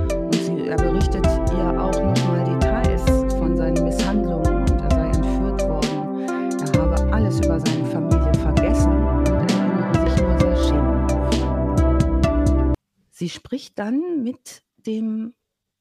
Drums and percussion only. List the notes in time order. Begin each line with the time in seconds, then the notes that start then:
0.10 closed hi-hat
0.33 snare, closed hi-hat
0.78 closed hi-hat
1.01 kick, closed hi-hat
1.24 kick, closed hi-hat
1.47 closed hi-hat
1.93 closed hi-hat
2.16 snare, closed hi-hat
2.61 kick, closed hi-hat
2.84 kick, closed hi-hat
3.07 kick, closed hi-hat
3.30 closed hi-hat
3.76 closed hi-hat
3.99 snare, closed hi-hat
4.45 closed hi-hat
4.67 kick, closed hi-hat
4.91 kick, closed hi-hat
5.14 closed hi-hat
5.59 closed hi-hat
5.82 snare, closed hi-hat
6.28 closed hi-hat
6.51 closed hi-hat
6.59 closed hi-hat
6.66 closed hi-hat
6.74 kick, closed hi-hat
6.97 closed hi-hat
7.43 closed hi-hat
7.65 snare, closed hi-hat
8.11 closed hi-hat
8.34 kick, closed hi-hat
8.57 kick, closed hi-hat
8.80 closed hi-hat
9.26 closed hi-hat
9.49 snare, closed hi-hat
9.94 kick, closed hi-hat
10.06 cross-stick
10.17 kick, closed hi-hat
10.40 kick, closed hi-hat
10.63 closed hi-hat
11.09 closed hi-hat
11.32 snare, closed hi-hat
11.78 closed hi-hat
12.00 kick, closed hi-hat
12.23 kick, closed hi-hat
12.46 closed hi-hat